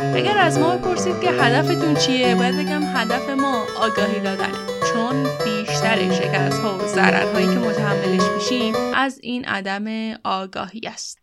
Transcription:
harpsichord
Already playing: A5
0.00 C#3
0.13 B2
0.27 A2
0.40 C#3
0.55 B2 G5
0.83 A2
0.97 G2
1.10 A2
1.24 B2
1.38 C#3 F#5
1.67 E5
1.81 D3
1.96 E3 G5
2.24 F#3 F#5
2.38 B5
2.52 A5
2.67 G5
2.82 F#5
2.95 E5
3.10 A3 D5
3.39 C#5
3.53 B4
3.68 A4
3.82 C#5
3.97 G3 B4
4.26 A4
4.39 G4
4.53 A4
4.68 B4
4.82 E3 C#5
5.11 D3
5.25 D5
5.40 E3 E5
5.68 D3 F#5
5.75 E5
5.82 G3 F#5
5.96 F#3
6.10 E3
6.23 D3
6.37 C#3
6.51 A3 E5
6.80 G#3
6.94 F#3
7.07 E3
7.22 G#3
7.35 F#3 D5
7.42 E5
7.48 D5
7.63 E3
7.77 D3
7.91 E3
8.05 F#3
8.19 G#3 C#5
8.47 B4
8.61 A3
8.74 B3 D5

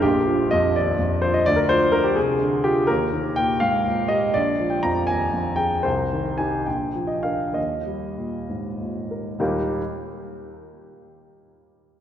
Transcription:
grand piano
0.02 A#1 G4
0.27 F3
0.51 F2 D#5
0.76 D#2 D5
0.99 F2
1.22 F4 C5
1.34 D#5
1.46 D2 D5
1.56 A#4
1.69 F3 C5
1.92 D3 A#4
2.04 G4
2.16 C3 G#4
2.41 D3
2.64 F4 G4
2.87 D#2 A#4
3.13 D#3
3.36 A#2 G5
3.60 G#2 F5
3.86 A#2
4.08 G4 D#5
4.34 A#1 D5
4.60 F3
4.70 G5
4.83 F2 A#5
5.07 D#2 G#5
5.33 F2
5.56 G#4 G5
5.83 C2 C5
6.13 D#3
6.38 D#4 G4 G#5
6.66 A#1 G5
6.95 F3
7.07 D#5
7.23 D4 A#4 F5
7.53 D#2 D#5
7.87 G3
8.18 A#2
8.49 G#2
8.80 A#2
9.11 A#4
9.39 D#2 A#2 G3 A#3 D#4 G4

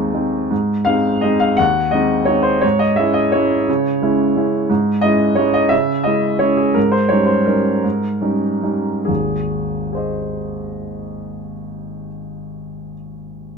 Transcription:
grand piano
Already playing: D#2 G#3 C4 D#4 G#4
0.14 G#3 C4 D#4
0.51 G#2
0.85 G#3 C4 D#4 F5
1.21 G#3 C4 D#4 D#5
1.40 F5
1.57 D#2 F#5
1.91 G#3 C4 D#4 D#5
2.25 G#3 C4 D#4 C#5
2.43 C5
2.61 G#2 C#5
2.79 D#5
2.96 G#3 C#4 E4 E5
3.14 D#5
3.32 G#3 C#4 E4 C#5
3.69 C#3
4.02 G#3 C#4 E4
4.36 G#3 C#4 E4
4.70 G#2
5.01 G#3 C#4 E4 D#5
5.35 G#3 C#4 E4 C#5
5.54 D#5
5.69 C#3 E5
6.04 G#3 C#4 E4 D#5
6.39 G#3 C#4 E4 C#5
6.57 G#4
6.74 G#2 A#4
6.92 C5
7.09 G3 C#4 D#4 C#5
7.26 C5
7.45 G3 C#4 D#4 A#4
7.84 G#2
8.21 G3 C#4 D#4
8.63 G3 C#4 D#4
9.05 G#1 D#2 G#4
9.92 G#4 C5
9.96 D#5

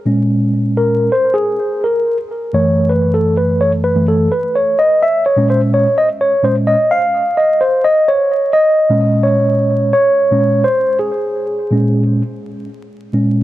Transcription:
tine electric piano
0.05 A#2 G#3 C#4
0.77 A#4
1.12 C5
1.34 G#4
1.84 A#4
2.53 F#2 E3 A3 C#5
2.89 B4
3.14 A4
3.37 B4
3.61 C#5
3.84 B4
3.96 F#2 E3 A3
4.08 A4
4.32 B4
4.55 C#5
4.79 D#5
5.02 E5
5.26 C#5
5.36 A#2 G#3 C#4
5.50 C5
5.74 C#5
5.98 D#5
6.21 C#5
6.43 A#2 G#3 C#4 C5
6.67 D#5
6.91 F5
7.37 D#5
7.61 C5
7.84 D#5
8.08 C#5
8.53 D#5
8.90 A#2 G#3 C#4
9.23 C#5
9.93 C#5
10.31 A#2 G#3 C#4
10.64 C5
10.99 G#4
11.71 A#2 G#3 C#4
13.13 A#2 G#3 C#4

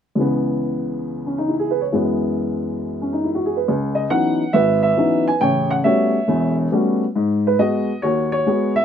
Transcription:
upright piano
0.15 C#2 C#3 E3
0.20 B3
1.26 C#4
1.38 D#4
1.48 E4
1.59 G#4
1.71 B4
1.81 C#5
1.92 F#2 E3 G#3 B3
3.02 C#4
3.13 D#4
3.24 E4
3.35 F#4
3.46 G#4
3.57 B4
3.68 C#2
3.95 D#5
4.10 E3 F#3 B3 C#4 D#4 F#5
4.53 G#1 B4 E5
4.83 E5
4.97 E3 F#3 B3 C#4 D#4
5.27 G#5
5.41 A1 C#3 C#5 G5
5.70 F#5
5.84 G3 A3 B3 C#4 F#4 C#5 E5
6.28 E1 E2
6.72 G3 A3 B3 C#4 F#4
7.16 G#2
7.47 B4
7.59 G#3 B3 F#4 D#5
8.02 D#2 F#4 C#5
8.32 C#5
8.46 G#3 B3 F#4
8.76 E5

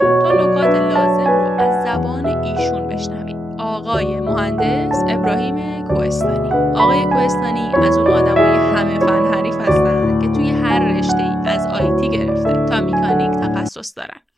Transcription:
grand piano
0.00 B2 F#4 C#5
0.30 F#4 D5
0.35 F#3
0.62 D4 B4 E5
0.95 F#3 C#5 A5
1.26 B4 G#5
1.58 B4 F#5
1.93 E2
2.24 B2 G#4 E5
2.56 E3 B4 F#5
2.91 G#3
3.93 D2 F#4 D5
4.27 A2 G#4 E5
4.58 D3 A4 F#5
4.91 C#5 A5
4.95 F#3
5.24 A4 F#5
5.89 D2 F#4 D5
6.21 B2 G#4 E5
6.51 D3 B4 F#5
6.80 F#3 D5 B5
7.11 B4 G#5
7.73 E2 E4 C#5
8.06 B2 F#4 D5
8.36 E3 G#4 E5
8.71 G#3
9.01 E4 C#5
9.67 D2 F#4 D5
10.03 A2
10.35 D3
10.70 F#3 G#5
11.09 F#5
11.46 E5
11.79 D2 E4 F#4 C#5
12.13 A2
12.28 D5
12.45 D3 A4 E5
12.77 F#3
12.93 G#5
13.08 D3 A4 F#5
13.42 A2

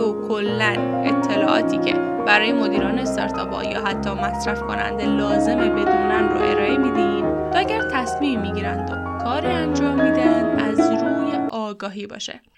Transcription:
grand piano
Already playing: A#2 F3 G#3 A#3 C#4 F4 A#4 C5 F5 A#5 C6
0.18 A#3
0.46 A#2 A#3
0.64 F4
0.76 C4 C#5
0.93 F5
1.05 C#4 C#6
1.22 A#5
1.34 D#4 C#5
1.50 F4
1.62 F3 C#4
1.78 F4
1.91 F4 C#5
2.06 F5
2.18 A#3 C#6
2.34 A#5
2.48 C#4 C#5
2.63 F4
2.75 C2 C4
2.92 A4
3.05 D#5
3.20 A5
3.34 D#6
3.49 A5
3.63 D#5
3.77 A4
3.91 C#2
4.05 A#4
4.18 F5
4.33 A#5
4.46 A#3 F6
4.62 C#6
4.74 F5
4.89 A#4
5.02 C#2 C#4
5.17 G#4
5.30 D#4 F5
5.45 G#5
5.58 F4 F6
5.74 C#6
5.86 F#4 F5
6.03 G#4
6.14 G#2 F4
6.29 G#4
6.40 G#4 F5
6.55 G#5
6.67 C#4 F6
6.83 C#6
6.95 F4 F5
7.11 G#4
7.22 D#2 D#4
7.37 F#4
7.51 F#5
7.65 C5
7.79 F#6
7.93 C6
8.07 F#5
8.21 F#4
8.35 F2
8.50 G#4
8.64 F5
8.78 G#5
8.92 F6
9.06 C#6
9.19 F5
9.32 G#4
9.44 E2 B3
9.60 G#4
9.72 C#4 G#5
9.87 C#5
9.98 D#4 G#6
10.13 C#6
10.25 E4 G#5
10.40 G#4
10.52 A2 C#4
10.66 A4
10.78 E4 F#5
10.93 A5
11.04 D#4 F#6
11.19 C#6
11.33 C#4 F#5

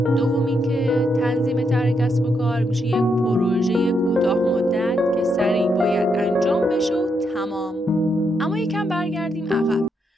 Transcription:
tine electric piano
Already playing: A#2 B2 D#4 B4
0.06 C#4 A#4
0.88 D#4 B4
1.71 A#2 B2 D#4
2.93 A#3 F#4
3.35 F#3 A#3 F4
3.75 C#4 A#4
4.16 F4 C5
4.98 F4 C#5
5.39 F#3 A#3 F4 F#4 D#5
5.80 G#4 F5
6.35 F4 C#5
6.63 D#4 B4
7.87 E3 G#3 D#4
9.51 A#3 G4

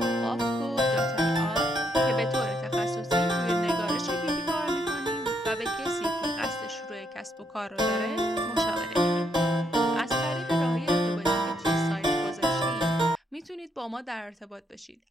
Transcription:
harpsichord
Already playing: A#2 D5
0.01 C4
0.40 A#3
0.78 C3 C4 E5
0.98 F5
1.18 E3 G5
1.36 A5
1.56 D3 D4 F5
1.76 G5
1.95 C3 E4
2.34 G4
2.73 F4
3.11 F3 A4 F5
3.30 G4
3.49 F4
3.69 E4
3.88 D4
4.08 C4
4.28 D4
4.48 E4
4.68 F4
4.87 G4
5.06 A4
5.26 A#4
5.45 A4
5.66 G4
5.85 F4
6.04 E4
6.23 D4
6.43 C4
7.79 A3 C4 C5
8.18 F4
8.37 D5
8.57 E4 E5
8.76 C5
8.96 F3 D4
9.34 E3 C4
9.73 D3 A#3
10.11 C3 C4 G4
10.50 E3
10.88 F3 D4
11.25 G3 E4 A#4
11.65 E3 G4 C5
12.04 D3 F4 D5
12.43 C3 E4 E5
12.62 D5
12.81 E3 C5
13.00 A#4

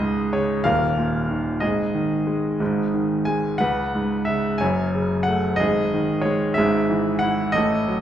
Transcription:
grand piano
Already playing: C#2 G#4 D#5
0.00 G#2
0.33 C#3 C#5
0.64 D#1 D#2 A#4 F5
0.98 A#2
1.30 D#3
1.60 G#1 G#2 G#4 D#5
1.95 D#3
2.27 G#3
2.60 G#1 G#2
2.94 D#3
3.25 G#3 G#5
3.58 C#2 B4 F#5
3.95 G#2
4.25 C#3 E5
4.58 F#1 F#2 C#5 G#5
4.94 C#3
5.23 F#5
5.28 A3
5.56 G#4 D#5
5.60 G#1 G#2
5.94 D#3
6.22 G#3 C#5
6.54 G#1 G#2 G#4 E5
6.89 E3
7.19 E4 F#5
7.52 A1 A2 D#5
7.56 A4
7.88 F#3

